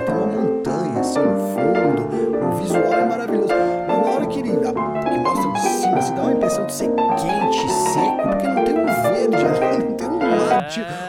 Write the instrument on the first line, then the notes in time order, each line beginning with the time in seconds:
upright piano
0.00 C5
0.08 A1 A2
0.37 A3 C4 G4
0.66 D2
0.95 C4 D4 D#4 F#4
1.16 D4 A4 A#4 D5
1.25 G2 G3
1.55 A3 A#3 F4 G4 A#4 D5 F5
1.75 F4 A#4 D5 F5
1.84 D2 D3
2.11 A3 A#3 F4 G4
2.33 D4 G4 A4 D5
2.41 F2
2.69 A3 D4 D#4 F4 G4
2.74 F4 C5 D5 F5
2.91 F4 C5 D5 F5
2.99 C2
3.28 A3 D4 D#4 F4 G4
3.49 F4 C5 D5 F5
3.58 A#1
3.88 A3 A#3 C4 D4 A4 D5 F5 A5
4.07 G4 G5
4.17 F1 A2
4.46 A3 A#3 C4 D4
4.76 D2 C6
4.95 E5
5.05 C4 D4 F4 G#5
5.25 C6
5.35 G2 B5
5.55 G#5
5.63 G#3 B3 F4 G4 G5
5.83 F#5
5.92 C2 C3 G5
6.21 A#3 C4 D4 D#4
6.43 D#5
6.51 G1
6.79 A#3 C4 D4 D#4
6.98 A5
7.09 A1 G5
7.29 G#5
7.39 A3 C4 G4 A5
7.58 A#5
7.67 D2 F#3 A5
7.86 A#5
7.96 C4 D4 D#4 F#4 A5
8.08 G5
8.19 D#5
8.25 G2 D5
8.45 F5
8.55 A3 A#3 F4 G4 G5
8.76 E5
8.84 D2 F5
9.04 D5
9.13 A3 A#3 F4 G4
9.33 F4 A#4 D5 F5
9.43 C2 C3 D#4 A#4 C5 D#5
9.62 G4 C5 D#5 G5
9.71 A#3 C4 D#4
10.00 B1
10.21 F4 A4 B4 F5
10.30 F3 A3 B3 D#4 A4 B4 D#5
10.50 F#4 B4 D#5 F#5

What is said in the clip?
Tem uma montanha, assim, no fundo. O visual é maravilhoso. Mas na hora que ele. A, que mostra de cima, assim, dá uma impressão de ser quente, seco, porque não tem um verde ali, não tem um é, mate,